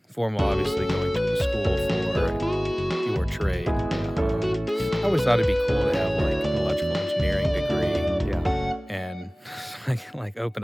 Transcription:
0.39 F#1 A3 C#4 F#4 A4, kick, closed hi-hat
0.52 closed hi-hat
0.64 A4, closed hi-hat
0.76 E1, closed hi-hat
0.89 F#1, snare, closed hi-hat
1.02 closed hi-hat
1.14 A1 B4, closed hi-hat
1.27 closed hi-hat
1.40 C#5, kick, closed hi-hat
1.53 closed hi-hat
1.64 F#1 A3 C#4 F#4 A4 C#5, kick, closed hi-hat
1.77 closed hi-hat
1.90 A1, snare, closed hi-hat
2.02 closed hi-hat
2.15 G#1 G#3 B3 E4 G#4 B4, kick, closed hi-hat
2.28 closed hi-hat
2.40 G#1 F#4, closed hi-hat
2.53 closed hi-hat
2.65 closed hi-hat
2.78 F#1, closed hi-hat
2.90 snare, closed hi-hat
3.03 closed hi-hat
3.16 G#1, kick, closed hi-hat
3.28 closed hi-hat
3.41 E1, kick, closed hi-hat
3.54 closed hi-hat
3.66 G#1 G#3 B3 E4 G#4, kick, closed hi-hat
3.79 closed hi-hat
3.91 G#1, snare, closed hi-hat
4.04 closed hi-hat
4.17 A1 A3 C#4 E4 A4, kick, closed hi-hat
4.29 closed hi-hat
4.42 F#4, closed hi-hat
4.54 closed hi-hat
4.67 A4, closed hi-hat
4.80 B1, closed hi-hat
4.93 A1, snare, closed hi-hat
5.05 G#4, closed hi-hat
5.18 B1 B4, closed hi-hat
5.30 closed hi-hat
5.43 kick, closed hi-hat
5.56 closed hi-hat
5.68 C#2 A3 C#4 E4 G#4, kick, closed hi-hat
5.81 closed hi-hat
5.93 A1 C#5, snare, closed hi-hat
6.07 closed hi-hat
6.18 D2 A3 D4 E4 F#4, kick, closed hi-hat
6.31 closed hi-hat
6.44 D2 D5, closed hi-hat
6.56 closed hi-hat
6.69 D5, closed hi-hat
6.81 E2, closed hi-hat
6.95 snare, closed hi-hat
7.07 closed hi-hat
7.19 D2, kick, closed hi-hat
7.32 closed hi-hat
7.44 D3, kick, closed hi-hat, high tom
7.57 closed hi-hat, high tom
7.69 D2 A3 D4 E4 F#4, closed hi-hat
7.82 closed hi-hat, mid tom
7.95 closed hi-hat, mid tom
8.07 F#2, closed hi-hat
8.20 E1, closed hi-hat, floor tom
8.33 F1, closed hi-hat, floor tom
8.45 F#1 A3 C#4 F#4 A4 F#5, kick, open hi-hat

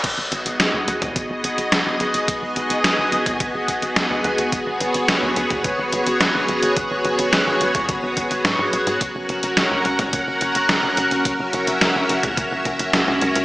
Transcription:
0.04 G#1 B3 F#4 G#4 D#5, kick, closed hi-hat, crash
0.18 G#1
0.32 G#1, closed hi-hat
0.46 G#1, closed hi-hat
0.60 F#1, snare, closed hi-hat
0.74 D#2
0.88 D#2, closed hi-hat
1.02 D#2, kick, closed hi-hat, mid tom
1.16 G#1, kick, closed hi-hat
1.30 G#1
1.44 G#1, closed hi-hat
1.58 G#1, closed hi-hat
1.72 G#1, snare, closed hi-hat
1.86 G#1
2.00 G#1, closed hi-hat
2.14 G#1, closed hi-hat
2.28 G#1, kick, closed hi-hat
2.42 G#1
2.56 G#1, closed hi-hat
2.70 G#1, closed hi-hat
2.84 G#1, snare, closed hi-hat
2.98 G#1
3.12 G#1, closed hi-hat
3.26 G#1, kick, closed hi-hat, mid tom
3.40 G#1, kick, closed hi-hat
3.54 G#1
3.68 G#1, kick, closed hi-hat
3.82 G#1, closed hi-hat
3.96 D#2, snare, closed hi-hat
4.10 D#2
4.24 D#2, closed hi-hat
4.38 D#2, closed hi-hat
4.52 G#1 C#5, kick, closed hi-hat
4.66 G#1
4.80 G#1, closed hi-hat
4.94 G#1, closed hi-hat
5.08 F#1, snare, closed hi-hat
5.22 D#2
5.36 D#2, closed hi-hat
5.50 D#2, kick, closed hi-hat, mid tom
5.64 G#1, kick, closed hi-hat
5.78 G#1
5.92 G#1, closed hi-hat
6.07 G#1, closed hi-hat
6.20 G#1, snare, closed hi-hat
6.34 G#1
6.48 G#1, closed hi-hat
6.62 G#1, closed hi-hat
6.77 G#1, kick, closed hi-hat
6.91 G#1
7.05 G#1, closed hi-hat
7.19 G#1, closed hi-hat
7.33 G#1, snare, closed hi-hat
7.47 G#1
7.61 G#1, closed hi-hat
7.75 G#1, kick, closed hi-hat, mid tom
7.89 G#1, kick, closed hi-hat
8.03 G#1
8.17 G#1, kick, closed hi-hat
8.31 G#1, closed hi-hat
8.45 G#2, snare, closed hi-hat
8.59 G#2
8.73 B1, closed hi-hat
8.87 G#2, closed hi-hat
9.01 F#1 C#4 A#4 F#5, kick, closed hi-hat
9.15 F#1
9.29 F#1, closed hi-hat
9.43 F#1, closed hi-hat
9.57 E1, snare, closed hi-hat
9.71 C#2
9.85 C#2, closed hi-hat
9.99 C#2, kick, closed hi-hat, mid tom
10.13 F#1, kick, closed hi-hat
10.27 F#1
10.41 F#1, closed hi-hat
10.55 F#1, closed hi-hat
10.69 F#1, snare, closed hi-hat
10.83 F#1
10.97 F#1, closed hi-hat
11.11 F#1, closed hi-hat
11.25 F#1 E5, kick, closed hi-hat
11.39 F#1
11.53 F#1, closed hi-hat
11.67 F#1, closed hi-hat
11.81 F#1, snare, closed hi-hat
11.95 F#1
12.09 F#1, closed hi-hat
12.23 F#1, kick, closed hi-hat, mid tom
12.37 F#1, kick, closed hi-hat
12.51 F#1
12.65 F#1, kick, closed hi-hat
12.79 F#1, closed hi-hat
12.93 C#2, snare, closed hi-hat
13.08 C#2
13.22 C#2, closed hi-hat
13.35 C#2, closed hi-hat

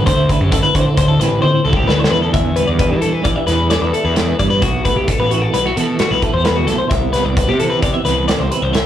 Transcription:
0.06 D2 D3 A3 C4 E4 C5, kick, closed hi-hat
0.29 A3 B4, kick, closed hi-hat
0.41 F#2 G4
0.52 E4 A4, kick, closed hi-hat
0.63 B4
0.75 D3 C4 C5, kick, closed hi-hat
0.86 A4
0.97 D2 A2 C5, kick, closed hi-hat
1.08 A4
1.20 A1 C4 B4, snare, closed hi-hat
1.42 E4 C5, high tom
1.65 C2 E4 A4
1.73 G4, kick
1.88 D2 D3 B4, snare
1.99 C5
2.04 snare
2.11 E2 A3 B4
2.22 A4
2.34 E2 E5, kick, closed hi-hat
2.56 G3 B4, closed hi-hat
2.67 E2 D5
2.79 D4 B4, kick, closed hi-hat
2.90 E3 G4
3.01 E3 A4, closed hi-hat
3.13 B4
3.24 E3 G3 D5, kick, closed hi-hat
3.36 E5
3.47 E2 E3 B4, snare, closed hi-hat
3.70 D4 D5, snare, closed hi-hat
3.82 E2 B4
3.93 E4 A4, closed hi-hat
4.05 E2 B4
4.16 E2 D5, snare, closed hi-hat
4.28 B4
4.39 G2 G3 D5, kick, closed hi-hat
4.50 B4
4.62 B1 B2 F#4, kick, closed hi-hat
4.85 A3 B4, kick, closed hi-hat
4.96 B1 G4
5.08 B3 A4, kick, closed hi-hat
5.19 A1 B4
5.31 E3 F#4, closed hi-hat
5.42 A4
5.53 B1 G3 B4, closed hi-hat
5.66 A3 F#4
5.77 B2 E3 A4, closed hi-hat
5.99 B3 F#4, snare, closed hi-hat
6.11 B1 B4
6.22 E4 A4, kick, closed hi-hat
6.34 E2 C5
6.44 B2 B4, snare, closed hi-hat
6.56 F#4
6.67 B1 A3 A4, snare, closed hi-hat
6.78 C5
6.90 C2 C3 E5, kick, closed hi-hat
7.13 B3 B4, snare, closed hi-hat
7.25 C2 D5
7.37 C4 B4, kick, closed hi-hat
7.48 C3 G4
7.59 E3 A4, closed hi-hat
7.70 B4
7.83 C3 B3 D5, kick, closed hi-hat
7.94 E5
8.05 C2 E3 B4, snare, closed hi-hat
8.28 C4 D5, snare, closed hi-hat
8.39 C2 C5
8.51 E4 B4, closed hi-hat
8.62 C2 C5
8.73 C3 E5, snare, closed hi-hat

